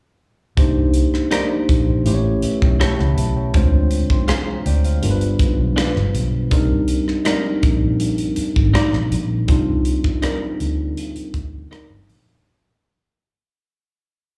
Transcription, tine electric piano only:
0.57 1.07 A#3 medium
0.57 1.07 D4 medium
0.57 1.08 D#4 medium
0.57 1.08 G4 medium
0.57 1.08 C5 medium
1.31 2.06 A#3 medium
1.31 2.06 D4 medium
1.31 2.06 D#4 medium
1.31 2.06 G4 medium
1.31 2.06 C5 medium
2.05 3.24 A3 medium
2.05 3.25 C#4 medium
2.05 3.25 E4 medium
2.05 3.25 G4 medium
2.05 2.13 C5 medium
2.14 2.47 C#5 medium
2.44 2.61 B4 soft
2.44 2.61 E5 medium
2.62 2.80 C#5 soft
2.62 2.80 G5 medium
2.81 2.99 E5 medium
2.81 2.98 A5 medium
2.99 3.17 F#5 medium
2.99 3.17 B5 medium
3.18 3.36 E5 soft
3.18 3.35 A5 soft
3.36 3.72 C#5 soft
3.36 3.71 G5 soft
3.54 4.04 G#3 medium
3.54 4.04 C4 medium
3.54 4.05 D4 medium
3.54 4.05 F4 medium
3.54 3.92 C5 medium
4.11 4.28 G5 soft
4.11 4.28 C6 medium
4.29 4.65 F5 soft
4.29 4.64 A#5 medium
4.66 4.84 D5 medium
4.66 4.84 G5 medium
4.85 5.20 C5 soft
4.85 5.20 F5 soft
5.02 6.22 G3 medium
5.02 6.22 B3 medium
5.02 6.22 D4 medium
5.02 6.22 F4 medium
5.02 5.10 A#4 medium
5.11 6.26 B4 medium
6.51 7.01 G3 medium
6.51 7.01 C4 medium
6.51 7.02 D4 medium
6.51 7.02 D#4 medium
6.51 7.02 A#4 medium
7.25 8.25 G3 medium
7.25 8.25 C4 medium
7.25 8.26 D4 medium
7.25 8.26 D#4 medium
7.25 8.26 A#4 medium
9.47 9.98 G3 medium
9.47 9.98 C4 medium
9.47 9.99 D4 medium
9.47 9.99 D#4 medium
9.47 9.99 F4 medium
10.22 11.22 G3 medium
10.22 11.22 C4 medium
10.22 11.23 D4 medium
10.22 11.23 D#4 medium
10.22 10.30 G#4 medium
10.30 11.26 A#4 medium

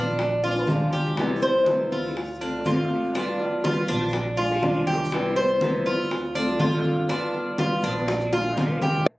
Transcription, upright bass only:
0.00 0.64 A#1 medium
0.68 1.85 C2 medium
1.92 2.62 D2 medium
2.65 3.82 G1 medium
3.89 4.59 A#1 medium
4.63 5.80 C2 medium
5.85 6.56 D2 medium
6.60 7.77 G1 medium
7.83 8.53 A#1 medium
8.57 9.08 C2 medium

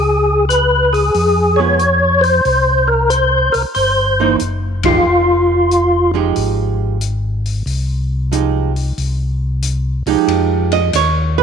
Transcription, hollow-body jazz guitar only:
1.59 1.78 G#3 medium
1.59 1.78 B3 soft
1.59 1.79 F4 medium
4.20 4.39 E3 medium
4.20 4.39 A#3 medium
4.20 4.39 D#4 medium
4.85 5.04 F3 medium
4.85 5.04 G#3 medium
4.85 5.04 D#4 medium
4.85 5.05 G4 medium
6.14 6.97 F3 medium
6.14 6.97 G#3 medium
6.14 6.97 D#4 medium
6.14 6.98 G4 medium
8.32 8.71 F3 medium
8.32 8.72 G#3 soft
8.32 8.72 D#4 soft
8.32 8.72 G4 soft
10.07 10.89 F3 medium
10.07 10.89 G#3 soft
10.07 10.90 D#4 medium
10.07 10.72 G4 medium
10.73 10.93 D#5 medium
10.96 11.37 C#5 medium
11.38 11.43 B4 medium

